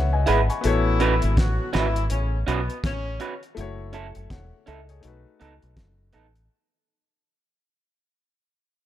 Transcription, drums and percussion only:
0.27 closed hi-hat
0.50 closed hi-hat
0.64 closed hi-hat
1.00 closed hi-hat
1.22 closed hi-hat
1.37 kick, snare, closed hi-hat
1.73 snare, closed hi-hat
1.96 closed hi-hat
2.10 closed hi-hat
2.48 closed hi-hat
2.70 closed hi-hat
2.84 kick, snare, closed hi-hat
3.20 closed hi-hat
3.43 closed hi-hat
3.57 closed hi-hat
3.93 closed hi-hat
4.15 closed hi-hat
4.30 kick, snare, closed hi-hat
4.67 closed hi-hat
4.89 closed hi-hat
5.03 closed hi-hat
5.41 closed hi-hat
5.62 closed hi-hat
5.77 kick, snare, closed hi-hat
6.13 closed hi-hat
6.36 closed hi-hat

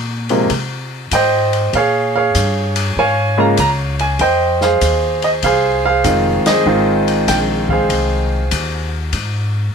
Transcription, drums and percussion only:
0.29 ride
0.50 kick, ride
1.11 kick, hi-hat pedal, ride
1.53 ride
1.73 kick, ride
2.35 kick, hi-hat pedal, ride
2.76 ride
2.97 kick
3.57 kick, hi-hat pedal, ride
3.99 ride
4.19 kick, ride
4.61 snare
4.81 kick, hi-hat pedal, ride
5.22 ride
5.42 kick, ride
6.04 kick, hi-hat pedal, ride
6.46 snare, ride
7.08 ride
7.28 kick, snare, hi-hat pedal, ride
7.69 kick
7.90 kick, ride
8.51 kick, hi-hat pedal, ride
9.13 kick, ride

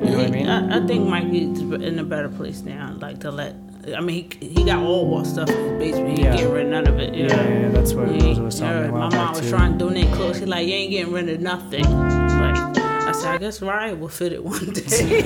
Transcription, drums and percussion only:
4.56 kick, closed hi-hat
5.47 cross-stick, closed hi-hat
6.23 kick
6.37 closed hi-hat
6.86 kick
7.29 cross-stick, closed hi-hat
7.76 kick
8.20 kick, closed hi-hat
9.11 cross-stick, closed hi-hat
9.59 kick
10.02 kick, crash
11.83 kick, closed hi-hat, shaker
12.10 shaker
12.29 shaker
12.55 shaker
12.75 cross-stick, closed hi-hat, shaker
13.00 shaker
13.20 shaker

